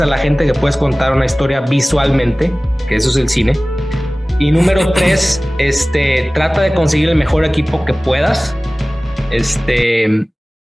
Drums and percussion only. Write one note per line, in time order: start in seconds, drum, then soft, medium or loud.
0.03 snare soft
0.17 closed hi-hat medium
0.54 snare loud
0.54 closed hi-hat medium
0.92 snare soft
0.92 closed hi-hat medium
1.14 kick medium
1.29 kick loud
1.29 closed hi-hat medium
1.67 closed hi-hat medium
1.91 snare soft
2.04 snare loud
2.04 closed hi-hat medium
2.42 closed hi-hat medium
2.64 kick loud
2.79 closed hi-hat medium
3.17 closed hi-hat medium
3.39 kick medium
3.54 closed hi-hat medium
3.78 snare medium
3.92 snare loud
3.92 closed hi-hat medium
4.29 kick loud
4.29 closed hi-hat medium
4.67 kick medium
4.67 closed hi-hat medium
5.04 snare loud
5.04 closed hi-hat medium
5.28 snare soft
5.42 snare soft
5.42 closed hi-hat medium
5.79 closed hi-hat medium
6.03 snare soft
6.17 closed hi-hat medium
6.54 snare loud
6.54 closed hi-hat medium
6.92 snare soft
6.92 closed hi-hat medium
7.14 kick loud
7.29 kick loud
7.29 closed hi-hat medium
7.66 snare medium
7.66 closed hi-hat medium
7.91 snare soft
8.04 snare soft
8.04 closed hi-hat medium
8.26 snare loud
8.26 closed hi-hat medium
8.43 snare soft
8.64 snare soft
8.64 closed hi-hat medium
8.79 snare loud
8.79 closed hi-hat medium
9.03 snare soft
9.16 snare loud
9.16 closed hi-hat medium
9.39 snare loud
9.39 closed hi-hat medium
9.54 snare loud
9.54 closed hi-hat medium
9.77 snare loud
9.77 closed hi-hat medium